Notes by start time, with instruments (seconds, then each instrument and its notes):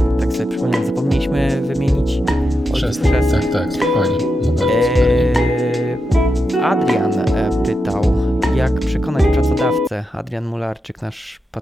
Already playing: sub bass B1, tine electric piano F#3 B3 C#4
0.00 tine electric piano E4 A4
0.20 shaker
0.34 closed hi-hat, shaker
0.56 tine electric piano F#3 B3 C#4, shaker
0.61 tine electric piano E4 B4
0.73 finger snap, cross-stick, shaker
0.97 shaker
1.07 tine electric piano F#3 B3 C#4
1.11 tine electric piano E4 B4, kick, closed hi-hat, shaker
1.36 sub bass A1
1.49 shaker
1.74 sub bass B1, shaker
1.86 sub bass B1, tine electric piano F#3 B3 C#4, kick, closed hi-hat, shaker
1.91 tine electric piano E4 A4
2.12 shaker
2.24 tine electric piano E3 B3 C#4, finger snap, shaker
2.28 sub bass C#2, tine electric piano D#4 G#4, cross-stick
2.50 shaker
2.66 sub bass A1, closed hi-hat, shaker
3.01 sub bass C#2, tine electric piano E3 B3 C#4, kick, shaker
3.05 tine electric piano D#4 G#4, clean electric guitar G#4
3.27 shaker
3.42 closed hi-hat, shaker
3.80 clean electric guitar B4, finger snap, cross-stick, shaker
4.04 shaker
4.16 tine electric piano E3 B3 C#4, closed hi-hat, shaker
4.21 tine electric piano D#4 F#4
4.43 sub bass D#2, shaker
4.57 clean electric guitar B4, shaker
4.82 sub bass B1, shaker
4.93 sub bass B1, tine electric piano E3 B3 C#4, kick, closed hi-hat, shaker
4.98 tine electric piano D#4 A4
5.06 tine electric piano B4
5.34 clean electric guitar G#4, finger snap, cross-stick, shaker
5.58 shaker
5.74 closed hi-hat, shaker
6.09 sub bass B1, tine electric piano F#3 B3 C#4, kick, shaker
6.14 tine electric piano E4 A4, clean electric guitar E4
6.35 shaker
6.50 clean electric guitar F#4, closed hi-hat, shaker
6.71 tine electric piano F#3 B3 C#4
6.76 tine electric piano E4 A4
6.88 finger snap, cross-stick, shaker
7.12 shaker
7.25 tine electric piano F#3 B3 C#4, kick, closed hi-hat, shaker
7.29 tine electric piano E4 A4
7.51 sub bass A1, shaker
7.65 shaker
7.90 sub bass B1, shaker
8.01 sub bass B1, tine electric piano F#3 B3 C#4, kick, closed hi-hat, shaker
8.06 tine electric piano E4 A4
8.40 sub bass C2, tine electric piano F#3 A3 C4, finger snap, cross-stick, shaker
8.45 tine electric piano D#4 A4
8.66 shaker
8.81 sub bass A1, closed hi-hat, shaker
9.17 sub bass C#2, tine electric piano E3 B3 C#4, clean electric guitar G#4, kick, shaker
9.22 tine electric piano D#4 G#4
9.43 shaker
9.57 clean electric guitar B4, closed hi-hat, shaker